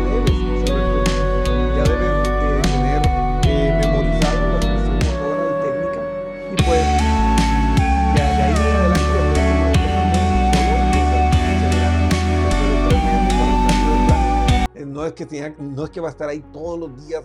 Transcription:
Already playing: F#1 E3 G3 B3 D4 F#4 B4
0.27 G1 D3 F#3 B3, kick, closed hi-hat
0.67 B3 C#5, closed hi-hat
0.86 F#1
1.06 D4, snare, closed hi-hat
1.45 A1 B3, closed hi-hat
1.85 G1 D4 D5, kick, closed hi-hat
2.24 F#4, closed hi-hat
2.64 G1 B3 F#5, snare, closed hi-hat
3.04 E1 F#4, kick, closed hi-hat
3.43 F#1 E3 G3 D4 F#4 A#4 E5, kick, closed hi-hat
3.83 A#3, closed hi-hat
4.02 E1
4.22 D4 D5, snare, closed hi-hat
4.61 G1 A#3, closed hi-hat
5.01 D5, kick, snare
5.09 C#5
6.58 D2 D3 F#3 A3 C#4 F#4 A4 F#5 A5 C#6, kick, crash, ride
6.97 A3 C#4 F#4 A5, ride
7.18 A1
7.37 D3 A3 C#4 F#4, snare, ride, tambourine
7.77 C#2 A3 C#4 G5, kick, ride
8.16 D2 D3 A3 C#4 F#4 F#5, kick, ride
8.55 A3 F#4 D5, ride
8.95 D2 D3 A3 F#4, snare, ride, tambourine
9.34 D2 A3 C#4 F#4 E5, ride
9.74 E2 E3 G3 D4 F#4 D5 E5 F#5 D6, kick, ride
10.13 G3 B3 D4 F#4, ride
10.34 B1
10.52 E3 G3 D4 F#4, snare, ride, tambourine
10.92 D2 G3 D4 F#4, ride
11.32 E2 E3 G3 B3 D4 F#4, kick, ride
11.71 G3 D4 F#4, ride
12.11 E2 E3 G3 D4 F#4, snare, ride, tambourine
12.50 F#1 G3 D4 F#4, ride
12.90 G1 F#3 G3 B3 D4 B4 G5, kick, ride
13.29 B3 D4 F#4 A5, ride
13.49 F#1
13.69 G3 B3 D4 F#4, snare, ride, tambourine
14.09 A1 B3 D4 A5, kick, ride
14.16 G5
14.48 G1 G3 B3 D4 F#4 F#5, kick, ride

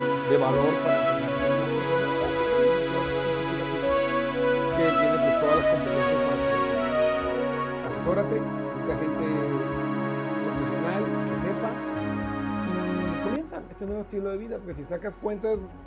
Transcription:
Already playing: C#3 B3 C#4 E4 B4
0.51 C#5
0.77 E5
1.27 C#5
1.66 A#4
1.78 G#4 B4
2.29 B4
2.55 B4
3.82 B3 C#4 C#5
4.33 B4
4.71 E5
5.22 E5
5.35 D#5
5.85 F#4 A#4 C#5
6.37 C#5
6.75 E5
6.88 D#5
7.26 B4
7.39 C#5
7.89 C#3 G#3 D#4 E4 C#5
11.95 G#2 C#4 D#5

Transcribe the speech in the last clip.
de valor para entrenar bien a las personas, o pues el licenciado en cultura física que tiene pues todas las competencias para poderte guiar. Asesórate, busca gente profesional que sepa y comienza este nuevo estilo de vida, porque si sacas cuentas,